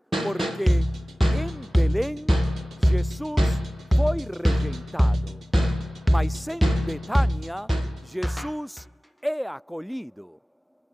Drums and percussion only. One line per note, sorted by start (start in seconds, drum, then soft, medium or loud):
0.12 snare medium
0.39 snare medium
0.66 kick loud
0.66 closed hi-hat loud
0.81 closed hi-hat medium
0.94 closed hi-hat medium
1.08 closed hi-hat soft
1.21 kick medium
1.21 snare loud
1.35 closed hi-hat soft
1.48 closed hi-hat medium
1.62 closed hi-hat soft
1.75 kick loud
1.75 closed hi-hat loud
1.90 closed hi-hat soft
2.02 closed hi-hat medium
2.16 closed hi-hat soft
2.29 kick loud
2.29 snare loud
2.43 closed hi-hat medium
2.56 closed hi-hat medium
2.71 closed hi-hat medium
2.83 kick loud
2.83 closed hi-hat loud
2.97 closed hi-hat medium
3.10 closed hi-hat medium
3.24 closed hi-hat medium
3.37 kick loud
3.37 snare loud
3.51 closed hi-hat medium
3.64 closed hi-hat medium
3.79 closed hi-hat soft
3.91 kick loud
3.91 closed hi-hat medium
4.06 closed hi-hat soft
4.18 closed hi-hat medium
4.33 closed hi-hat medium
4.45 kick loud
4.45 snare loud
4.60 closed hi-hat medium
4.72 closed hi-hat medium
4.87 closed hi-hat soft
4.99 kick loud
4.99 closed hi-hat medium
5.14 closed hi-hat medium
5.27 closed hi-hat medium
5.41 closed hi-hat soft
5.53 kick loud
5.53 snare loud
5.68 closed hi-hat medium
5.80 closed hi-hat medium
5.95 closed hi-hat soft
6.07 kick loud
6.07 closed hi-hat medium
6.22 closed hi-hat soft
6.34 closed hi-hat medium
6.49 closed hi-hat soft
6.61 kick loud
6.61 snare loud
6.75 closed hi-hat medium
6.88 closed hi-hat medium
7.03 closed hi-hat medium
7.15 kick loud
7.15 closed hi-hat loud
7.29 closed hi-hat medium
7.42 closed hi-hat medium
7.56 closed hi-hat soft
7.69 kick loud
7.69 snare loud
7.83 closed hi-hat medium
7.96 closed hi-hat medium
8.11 closed hi-hat soft
8.23 kick loud
8.23 clap medium
8.38 clap soft
8.77 kick loud
8.77 clap medium
9.04 clap medium
9.18 clap medium